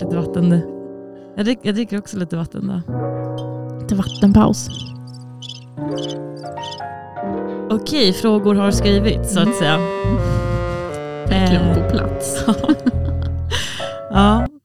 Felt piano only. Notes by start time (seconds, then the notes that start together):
Already playing: A#4 D5
0.00 F#3 C#4
0.06 E4 G4
0.13 A#4
2.88 B2 B3
2.95 D#4 A#4
3.02 C#5
5.77 D3 D4
5.85 E4 G#4
5.91 F4 C5
6.43 D5 F5
6.57 A#5
6.80 F5 G#5
7.16 D5 F5
7.23 G3 D#4
7.29 F4 A#4
7.37 B4
8.01 G4 A#4
8.38 G4 B4
8.61 B4 D#5
8.67 A#3 F4
8.74 A4 C5
8.81 D5
11.56 F#3 C#4
11.63 G4 A#4
11.70 E5
13.80 C#5 E5
14.16 D#5 F#5
14.39 C#5 E5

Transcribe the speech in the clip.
lite vatten du. Jag, drick, jag dricker också lite vatten då. Lite vattenpaus. Okej, frågor har skrivits så att säga. Mm. Verkligen Eh. på plats. ja.